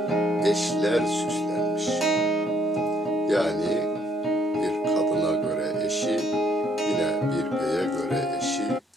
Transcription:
0.08 0.62 F2 medium
0.08 3.62 F3 medium
0.08 0.38 G#3 medium
0.08 0.69 D#4 medium
0.08 0.98 G#4 medium
0.39 1.57 G#3 medium
0.69 1.27 D#4 medium
0.98 1.51 F2 medium
0.98 2.76 G#4 medium
1.28 1.87 D#4 medium
1.57 2.16 G#3 medium
1.86 2.40 F2 medium
1.86 2.01 C4 medium
2.01 2.45 D#4 soft
2.17 3.36 G#3 medium
2.46 3.04 D#4 medium
2.76 3.30 F2 medium
2.76 4.54 G#4 medium
3.05 3.62 D#4 medium
3.36 3.95 G#3 medium
3.65 4.19 F2 medium
3.65 4.23 D#4 medium
3.95 5.13 G#3 medium
4.24 4.83 D#4 medium
4.54 5.08 F2 medium
4.54 6.32 G#4 medium
4.84 5.42 D#4 medium
5.14 5.74 G#3 medium
5.42 5.96 F2 medium
5.42 6.02 D#4 medium
5.74 6.92 G#3 medium
6.02 6.18 C4 medium
6.18 6.62 D#4 soft
6.32 6.86 F2 medium
6.32 8.10 G#4 medium
6.63 6.78 C4 medium
6.78 7.21 D#4 soft
6.93 7.51 G#3 medium
7.21 7.75 C#3 medium
7.21 7.81 C#4 medium
7.51 8.69 C4 medium
7.81 8.41 C#4 medium
8.10 8.64 C#3 medium
8.10 8.80 F4 medium
8.41 8.80 C#4 medium
8.69 8.80 C4 medium

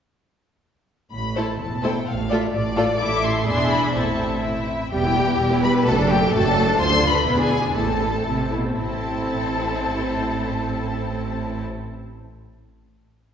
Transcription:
1.12 1.52 A1 soft
1.12 1.52 A2 soft
1.12 1.35 B5 medium
1.36 1.48 A3 soft
1.36 1.48 E4 soft
1.36 1.47 A4 soft
1.36 1.47 C5 soft
1.36 1.59 A5 soft
1.60 1.99 E1 soft
1.60 2.00 E2 soft
1.60 1.83 A5 soft
1.83 1.95 A3 soft
1.83 1.95 E4 soft
1.83 1.94 A4 soft
1.83 1.94 C5 soft
1.83 2.07 G5 medium
2.07 2.46 A1 soft
2.07 2.46 A2 soft
2.07 2.31 F5 medium
2.30 2.41 A3 soft
2.30 2.41 F4 soft
2.30 2.41 A4 soft
2.30 2.41 D5 soft
2.30 2.39 E5 medium
2.53 2.92 A1 medium
2.53 2.92 A2 soft
2.53 2.99 D5 medium
2.76 2.87 A3 medium
2.76 2.87 F4 medium
2.76 2.87 A4 medium
2.76 2.87 D5 medium
3.00 3.43 A1 medium
3.00 3.43 A2 medium
3.00 3.43 A3 soft
3.00 3.43 E4 medium
3.00 3.43 A4 medium
3.00 3.43 E5 soft
3.00 3.24 D6 medium
3.23 3.46 C6 medium
3.46 3.95 E1 medium
3.46 3.94 E2 soft
3.46 3.94 D4 medium
3.46 3.94 E4 medium
3.46 3.94 G#4 medium
3.46 3.93 E5 medium
3.46 3.71 C6 medium
3.71 3.95 B5 medium
3.94 4.71 A1 soft
3.94 4.71 A2 soft
3.94 4.70 C4 soft
3.94 4.70 E4 soft
3.94 4.43 A4 soft
3.94 4.42 E5 soft
3.94 4.43 A5 medium
4.43 4.88 E4 soft
4.43 4.89 E5 medium
4.91 5.34 E1 medium
4.91 5.33 E2 medium
4.91 5.03 G3 medium
4.91 5.61 G4 medium
4.91 5.03 G4 medium
4.91 5.60 G5 medium
5.04 5.16 B3 soft
5.04 5.16 E4 soft
5.16 5.28 G3 medium
5.16 5.28 G4 medium
5.27 5.39 B3 soft
5.27 5.39 E4 soft
5.39 5.80 E1 medium
5.39 5.81 E2 medium
5.39 5.50 G3 medium
5.39 5.50 G4 medium
5.51 5.63 B3 soft
5.51 5.63 E4 medium
5.62 5.75 G3 medium
5.62 5.75 G4 medium
5.62 5.86 B4 medium
5.62 5.71 B5 medium
5.75 5.86 B3 medium
5.75 5.86 E4 soft
5.86 6.28 F#1 medium
5.86 6.28 F#2 medium
5.86 5.97 A3 medium
5.86 5.97 F#4 medium
5.86 6.10 A4 medium
5.86 5.96 A5 medium
5.98 6.09 D4 medium
5.98 6.10 A4 soft
6.10 6.21 A3 medium
6.10 6.21 F#4 medium
6.10 6.33 G4 medium
6.10 6.33 G5 medium
6.21 6.33 D4 soft
6.21 6.33 A4 medium
6.32 6.74 F#1 medium
6.32 6.74 F#2 medium
6.32 6.44 A3 medium
6.32 6.44 F#4 medium
6.32 6.79 A4 medium
6.32 6.78 A5 medium
6.45 6.56 D4 soft
6.45 6.56 A4 medium
6.56 6.67 A3 medium
6.56 6.67 F#4 medium
6.68 6.79 D4 medium
6.68 6.79 A4 soft
6.78 7.20 D2 medium
6.78 7.21 D2 medium
6.78 6.90 A3 medium
6.78 6.90 F4 medium
6.78 7.09 C5 medium
6.78 7.10 C6 loud
6.91 7.03 D4 medium
6.91 7.03 A4 medium
7.02 7.14 A3 soft
7.02 7.14 F4 medium
7.08 7.41 B4 medium
7.08 7.42 B5 medium
7.14 7.26 D4 soft
7.14 7.26 A4 soft
7.26 7.70 E1 medium
7.26 7.70 E2 medium
7.26 7.37 B3 medium
7.26 7.37 E4 medium
7.38 7.50 D4 soft
7.38 7.50 G#4 soft
7.38 7.75 G#4 medium
7.43 7.75 G#5 medium
7.50 7.63 B3 soft
7.50 7.63 E4 soft
7.62 7.75 D4 soft
7.62 7.75 G#4 soft
7.74 8.21 A1 medium
7.74 8.21 A2 soft
7.74 7.87 A3 soft
7.74 7.87 E4 soft
7.74 8.51 A4 medium
7.74 8.51 A5 medium
7.88 8.01 C4 soft
7.88 8.01 A4 soft
8.01 8.14 A3 soft
8.01 8.14 E4 soft
8.14 8.27 C4 soft
8.14 8.27 A4 soft
8.26 8.74 A1 soft
8.26 8.52 C3 soft
8.26 8.39 A3 soft
8.26 8.39 E4 soft
8.40 8.53 C4 soft
8.40 8.53 A4 soft
8.52 8.79 B2 soft
8.52 8.66 A3 soft
8.52 8.66 E4 soft
8.66 8.77 C4 soft
8.66 8.79 A4 soft
8.78 11.62 A1 medium
8.78 11.62 A2 medium
8.78 11.61 C4 soft
8.78 11.61 E4 soft
8.78 11.61 A4 medium
8.78 11.61 A5 medium

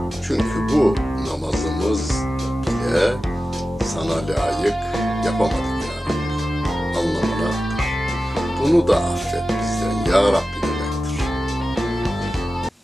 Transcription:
0.11 0.39 F1 medium
0.11 0.34 F2 medium
0.11 closed hi-hat medium
0.38 0.93 A1 medium
0.38 0.94 A2 medium
0.38 kick loud
0.38 snare loud
0.68 closed hi-hat medium
0.95 1.23 C2 medium
0.95 1.23 C3 loud
0.95 kick loud
1.24 1.52 F1 medium
1.24 1.47 F2 medium
1.24 closed hi-hat medium
1.53 2.06 D2 medium
1.53 2.09 D3 medium
1.53 kick medium
1.53 snare loud
1.81 closed hi-hat medium
1.96 snare soft
2.09 2.63 C2 medium
2.09 2.66 C3 loud
2.09 kick loud
2.39 closed hi-hat medium
2.66 2.94 A#1 medium
2.66 2.94 A#2 medium
2.66 kick loud
2.66 snare loud
2.94 3.22 G1 medium
2.94 3.22 G2 medium
2.94 closed hi-hat medium
3.24 3.77 F1 medium
3.24 3.79 F2 loud
3.24 kick loud
3.53 closed hi-hat medium
3.80 4.34 G1 medium
3.80 4.36 G2 medium
3.80 kick loud
3.80 snare loud
4.09 snare soft
4.09 closed hi-hat medium
4.36 4.63 F1 medium
4.36 4.64 F2 loud
4.36 4.65 F4 medium
4.36 kick loud
4.36 closed hi-hat medium
4.65 4.93 F1 medium
4.65 4.88 F2 medium
4.65 5.54 F4 medium
4.65 closed hi-hat medium
4.93 5.47 A1 medium
4.93 5.50 A2 medium
4.93 snare medium
4.93 closed hi-hat medium
5.23 closed hi-hat medium
5.50 5.78 C2 medium
5.50 5.78 C3 medium
5.50 kick medium
5.50 closed hi-hat medium
5.54 5.82 A4 medium
5.79 6.06 F1 medium
5.79 6.02 F2 medium
5.79 6.38 C5 loud
5.79 snare soft
5.79 closed hi-hat medium
6.07 6.61 D2 medium
6.07 6.63 D3 medium
6.07 snare loud
6.07 closed hi-hat medium
6.38 6.65 C5 medium
6.38 closed hi-hat medium
6.63 7.18 F1 medium
6.63 7.20 F2 loud
6.63 kick loud
6.63 closed hi-hat medium
6.69 6.96 A#4 loud
6.94 7.23 A4 medium
6.94 closed hi-hat medium
7.21 7.75 A1 medium
7.21 7.79 A2 medium
7.21 7.52 A4 medium
7.21 snare loud
7.21 closed hi-hat medium
7.51 7.81 G4 medium
7.51 closed hi-hat medium
7.79 8.32 C2 medium
7.79 8.35 C3 medium
7.79 8.62 A4 medium
7.79 kick medium
7.79 closed hi-hat medium
8.08 snare soft
8.08 closed hi-hat medium
8.35 8.88 F1 medium
8.35 8.90 F2 loud
8.35 snare medium
8.35 closed hi-hat medium
8.65 closed hi-hat medium
8.92 9.19 F1 medium
8.92 9.19 F2 loud
8.92 9.22 F4 medium
8.92 kick medium
8.92 closed hi-hat medium
9.20 9.47 F1 medium
9.20 9.43 F2 medium
9.20 10.03 F4 medium
9.20 closed hi-hat medium
9.49 10.02 A1 medium
9.49 10.05 A2 loud
9.49 snare loud
9.49 closed hi-hat medium
9.77 closed hi-hat medium
10.06 10.33 C2 medium
10.06 10.34 C3 medium
10.06 10.36 A4 medium
10.06 kick medium
10.06 closed hi-hat medium
10.35 10.62 F1 medium
10.35 10.58 F2 medium
10.35 10.89 C5 loud
10.35 closed hi-hat medium
10.63 11.16 D2 medium
10.63 11.18 D3 medium
10.63 snare loud
10.63 closed hi-hat medium
10.91 closed hi-hat medium
11.19 11.73 C2 medium
11.19 11.76 C3 loud
11.19 11.60 A4 loud
11.19 kick loud
11.19 closed hi-hat medium
11.48 closed hi-hat medium
11.62 11.76 A#4 medium
11.76 12.04 A#1 medium
11.76 12.05 A#2 medium
11.76 12.02 A4 loud
11.76 snare loud
11.76 closed hi-hat medium
12.04 12.32 G1 medium
12.04 12.33 G2 medium
12.04 12.69 A4 medium
12.04 kick loud
12.04 closed hi-hat medium
12.21 snare soft
12.34 12.69 F1 medium
12.34 12.69 F2 medium
12.34 kick loud
12.34 closed hi-hat medium
12.63 snare soft
12.63 closed hi-hat medium

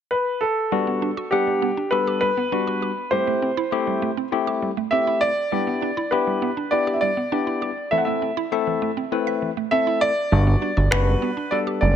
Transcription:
0.11 0.42 B4 medium
0.41 1.34 A4 medium
0.72 1.10 G3 medium
0.72 0.80 G3 medium
0.72 1.10 B3 medium
0.72 1.10 D4 medium
0.72 1.10 F#4 medium
0.87 0.95 B3 medium
1.02 1.10 D4 medium
1.17 1.26 F#4 loud
1.31 1.70 G3 medium
1.31 1.70 B3 medium
1.31 1.70 D4 medium
1.31 1.93 G4 medium
1.31 1.41 G4 medium
1.31 1.70 F#5 medium
1.47 1.56 G3 medium
1.62 1.71 B3 medium
1.77 1.86 D4 medium
1.91 2.30 G3 medium
1.91 2.30 B3 medium
1.91 2.30 D4 medium
1.91 2.01 F#4 medium
1.91 2.30 A4 medium
1.91 2.19 B4 medium
2.07 2.16 G4 medium
2.21 2.31 G3 medium
2.21 3.14 B4 loud
2.37 2.46 B3 medium
2.52 2.90 G3 medium
2.52 2.90 B3 medium
2.52 2.61 D4 medium
2.52 2.90 D4 medium
2.52 2.90 F#4 medium
2.67 2.76 F#4 medium
2.82 2.91 G4 medium
3.11 3.21 G3 medium
3.11 3.50 A3 medium
3.11 3.50 C4 medium
3.11 3.50 E4 medium
3.11 3.50 G4 medium
3.11 4.28 C5 loud
3.27 3.36 A3 medium
3.42 3.51 C4 medium
3.57 3.66 E4 loud
3.72 4.10 A3 medium
3.72 4.10 C4 medium
3.72 4.10 E4 medium
3.72 3.81 G4 medium
3.72 4.10 G4 medium
3.87 3.96 G3 medium
4.02 4.11 A3 medium
4.17 4.26 C4 medium
4.32 4.70 A3 medium
4.32 4.70 C4 medium
4.32 4.70 E4 medium
4.32 4.41 E4 medium
4.32 4.70 G4 medium
4.47 4.56 G4 loud
4.62 4.71 G3 medium
4.77 4.85 A3 medium
4.91 5.30 A3 medium
4.91 5.30 C4 medium
4.91 5.01 C4 medium
4.91 5.30 E4 medium
4.91 5.30 G4 medium
4.91 5.22 E5 loud
5.07 5.16 E4 medium
5.21 5.31 G4 medium
5.21 6.14 D5 loud
5.52 5.60 G3 medium
5.52 5.90 B3 medium
5.52 5.90 D4 medium
5.52 5.90 E4 medium
5.52 5.90 G4 medium
5.67 5.75 B3 medium
5.82 5.91 D4 medium
5.97 6.05 E4 loud
6.11 6.50 B3 medium
6.11 6.50 D4 medium
6.11 6.50 E4 medium
6.11 6.20 G4 medium
6.11 6.50 G4 medium
6.11 6.73 B4 medium
6.27 6.35 G3 medium
6.42 6.50 B3 medium
6.57 6.65 D4 medium
6.71 7.10 B3 medium
6.71 7.10 D4 medium
6.71 6.80 E4 medium
6.71 7.10 E4 medium
6.71 7.10 G4 medium
6.71 6.95 D5 medium
6.87 6.95 G4 loud
6.94 7.01 E5 medium
7.01 7.10 G3 medium
7.01 7.88 D5 loud
7.17 7.25 B3 medium
7.32 7.70 B3 medium
7.32 7.70 D4 medium
7.32 7.40 D4 medium
7.32 7.70 E4 medium
7.32 7.70 G4 medium
7.47 7.55 E4 medium
7.62 7.70 G4 medium
7.91 8.00 E3 medium
7.91 8.30 A3 medium
7.91 8.30 C4 medium
7.91 8.30 E4 medium
7.91 8.30 A4 medium
7.91 7.98 E5 medium
7.98 8.05 F#5 medium
8.05 8.15 A3 medium
8.05 9.08 E5 medium
8.22 8.30 C4 medium
8.37 8.45 E4 loud
8.52 8.90 A3 medium
8.52 8.90 C4 medium
8.52 8.90 E4 medium
8.52 8.90 A4 medium
8.52 8.60 E5 medium
8.67 8.75 E3 medium
8.82 8.90 A3 medium
8.97 9.05 C4 medium
9.12 9.50 A3 medium
9.12 9.50 C4 medium
9.12 9.20 E4 medium
9.12 9.50 E4 medium
9.12 9.50 B4 medium
9.27 9.35 E5 medium
9.42 9.50 E3 medium
9.57 9.65 A3 medium
9.71 10.10 A3 medium
9.71 10.10 C4 medium
9.71 9.80 C4 medium
9.71 10.10 E4 medium
9.71 10.10 A4 medium
9.71 10.00 E5 loud
9.87 9.95 E4 medium
10.01 10.94 D5 loud
10.01 10.10 E5 medium
10.32 10.56 G1 loud
10.32 10.70 G3 medium
10.32 10.40 G3 medium
10.32 10.70 B3 medium
10.32 10.70 D4 medium
10.32 10.70 F#4 medium
10.47 10.55 B3 medium
10.62 10.70 D4 medium
10.77 10.89 G1 medium
10.77 10.85 F#4 loud
10.91 11.16 F#1 loud
10.91 11.30 G3 medium
10.91 11.30 B3 medium
10.91 11.30 D4 medium
10.91 11.30 F#4 medium
10.91 11.00 G4 medium
10.91 11.53 B4 loud
10.91 finger snap loud
11.07 11.15 G3 medium
11.22 11.30 B3 medium
11.37 11.45 D4 medium
11.51 11.90 G3 medium
11.51 11.90 B3 medium
11.51 11.90 D4 medium
11.51 11.60 F#4 medium
11.51 11.90 A4 medium
11.51 11.58 D5 loud
11.67 11.75 G4 loud
11.81 11.96 F#1 medium
11.81 11.90 G3 medium
11.81 11.96 D5 medium

